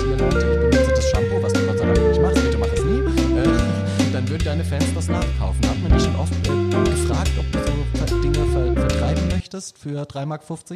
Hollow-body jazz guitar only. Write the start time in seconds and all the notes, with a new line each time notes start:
0.19 F3 A#3 D4
1.83 F3 A#3 D4
3.45 E3 A#3 D4
5.08 E3 A#3 D4
5.90 F3 A3 D#4 G4
6.73 F3 A3 D#4 G4
7.53 G#3 C4 D4
8.76 G#3 C4 D4